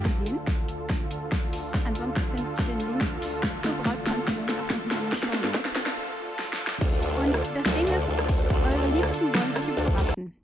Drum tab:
CC |------------------------------------------------|------------------------------------------------|------------------------------------------------|------------------------------------------------|
HH |------x-----------x-----------x-----------o-----|------x-----------x-----------x-----------o-----|------x-----------x-----------x-----------o-----|------x-----------x-----------------------------|
SD |o-----------o-----------o-----------o-----------|o-----------o-----------o-----------o-----------|o-----o-----o-----o-----o-----o-----o-----o-----|o--o--o--o--o--o--o--o--------------o---o---o---|
BD |o-----------o-----------o-----------o-----------|o-----------o-----------o-----------o-----------|o-----------o-----------o-----------o-----------|o-----------o-----------------------------------|

CC |x-----------------------------------------------|------------------------------------------------|
HH |------x-----------x-----------x-----------o-----|------x-----------x-----------x-----------o-----|
SD |---------------r--------o--------------r--------|---------------r--------o-----r--------------r--|
BD |o-----------------------------------------o-----|o--------------------------------------o--o-----|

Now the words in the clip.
gesehen. Ansonsten findest du den Link zur Brautkonferenz auch noch in meinen Show Notes. Und das Ding ist, eure Liebsten wollen euch überraschen,